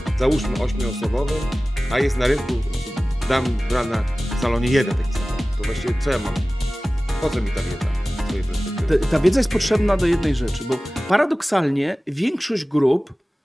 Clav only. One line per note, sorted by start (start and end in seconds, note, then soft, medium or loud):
0.07 1.74 C4 medium
0.07 1.74 D#4 medium
0.07 1.75 G5 medium
1.76 1.98 G#3 loud
1.76 1.98 C4 medium
1.76 1.98 D#4 medium
1.76 1.99 G4 loud
2.01 2.19 G#3 medium
2.01 2.19 A#3 medium
2.01 2.19 D#4 medium
2.01 2.19 F4 loud
3.21 3.56 G#3 medium
3.21 3.56 A#3 medium
3.21 3.56 D#4 medium
3.21 3.56 F4 medium
3.59 3.92 G#3 medium
3.59 3.92 A#3 medium
3.59 3.92 D#4 medium
3.59 3.92 A#4 medium
3.93 5.61 G#3 medium
3.93 5.61 C4 medium
3.93 5.61 D#4 medium
3.93 5.62 G5 medium
5.63 5.85 G#3 loud
5.63 5.85 C4 medium
5.63 5.86 D#4 medium
5.63 5.86 G4 loud
5.88 6.06 G#3 loud
5.88 6.06 A#3 medium
5.88 6.07 D#4 medium
5.88 6.07 F4 loud
7.09 7.43 G#3 medium
7.09 7.43 A#3 medium
7.09 7.43 D#4 medium
7.09 7.44 F4 medium
7.46 7.79 G#3 medium
7.46 7.79 A#3 medium
7.46 7.79 D#4 medium
7.46 7.79 A#4 medium
7.81 9.48 G#3 medium
7.81 9.48 C4 medium
7.81 9.48 D#4 medium
7.81 9.49 G5 medium
9.51 9.72 G#3 loud
9.51 9.73 C4 medium
9.51 9.73 D#4 medium
9.51 9.73 G4 loud
9.75 9.93 G#3 medium
9.75 9.94 A#3 medium
9.75 9.94 D#4 medium
9.75 9.94 F4 loud
10.96 11.10 G#3 medium
10.96 11.10 A#3 medium
10.96 11.10 D#4 medium
10.96 11.10 F4 loud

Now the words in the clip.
załóżmy ośmioosobowy, a jest na rynku dam- w, ranach w salonie jeden taki samochód, to właściwie co ja mam? Po co mi ta wiedza swojej perspektywy? Ta, ta wiedza jest potrzebna do jednej rzeczy, bo paradoksalnie większość grup